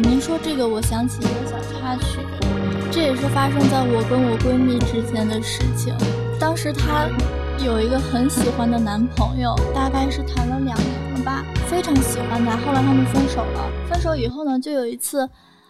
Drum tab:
CC |x-----|------|------|------|
HH |-xxxxx|xxxxxx|xxxxxx|xxxxxx|
SD |---o--|---o--|---o--|---o--|
BD |o-o--o|o----o|o-o--o|o----o|

CC |------|------|
HH |xxxxxx|xxxxxx|
SD |---o--|---o--|
BD |o-o--o|o----o|